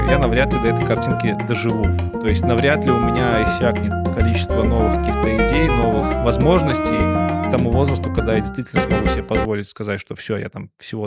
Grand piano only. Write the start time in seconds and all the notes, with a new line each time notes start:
0.07 F3 F4 F5
0.22 F3 F4 F5
0.37 G#3 G#4 G#5
0.67 F3 F4 F5
0.96 A#3 A#4 A#5
1.10 F4 F5 F6
1.26 G#3 G#4 G#5
1.54 F4 F5 F6
1.70 A#3 A#4 A#5
1.84 F4 F5 F6
2.14 A#3 A#4 A#5
2.42 F3 F4 F5
2.58 F3 F4 F5
2.73 G#3 G#4 G#5
3.02 F3 F4 F5
3.32 C4 C5 C6
3.46 F4 F5 F6
3.61 G#3 G#4 G#5
3.91 F4 F5 F6
4.05 C4 C5 C6
4.20 F4 F5 F6
4.49 C4 C5 C6
4.79 F3 F4 F5
4.94 F3 F4 F5
5.08 G#3 G#4 G#5
5.38 F3 F4 F5
5.68 B3 B4 B5
5.82 F4 F5 F6
5.97 G3 G4 G5
6.26 E4 E5 E6
6.42 A#3 A#4 A#5
6.56 E4 E5 E6
6.85 A#3 A#4 A#5
7.14 F3 F4 F5
7.30 F3 F4 F5
7.44 G#3 G#4 G#5
7.74 F3 F4 F5
8.03 C4 C5 C6
8.18 F4 F5 F6
8.33 G3 G4 G5
8.77 G4 A#4 C5
8.91 G4 A#4 C5
9.06 G4 A#4 C5
9.35 G4 A#4 C5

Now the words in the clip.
Я навряд ли до этой картинки доживу. То есть, навряд ли у меня иссякнет количество новых каких-то идей, новых возможностей, к тому возрасту, когда я действительно смогу себе позволить сказать, что все, я там всего